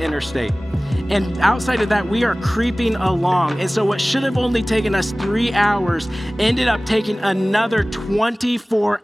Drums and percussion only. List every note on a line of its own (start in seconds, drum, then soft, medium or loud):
0.06 clap loud
0.06 closed hi-hat medium
0.49 kick loud
0.49 closed hi-hat medium
0.74 kick loud
0.92 kick loud
0.92 closed hi-hat medium
1.35 closed hi-hat medium
1.77 clap loud
1.77 closed hi-hat medium
2.21 closed hi-hat medium
2.45 kick loud
2.63 closed hi-hat medium
2.78 closed hi-hat medium
2.92 closed hi-hat medium
3.06 kick loud
3.06 closed hi-hat medium
3.32 cross-stick loud
3.49 clap loud
3.49 closed hi-hat medium
3.92 closed hi-hat medium
4.35 kick loud
4.35 closed hi-hat medium
4.78 closed hi-hat medium
5.20 clap loud
5.20 closed hi-hat medium
5.63 closed hi-hat medium
5.88 kick loud
6.07 closed hi-hat medium
6.49 kick medium
6.49 closed hi-hat medium
6.75 cross-stick loud
7.78 kick loud
7.78 closed hi-hat medium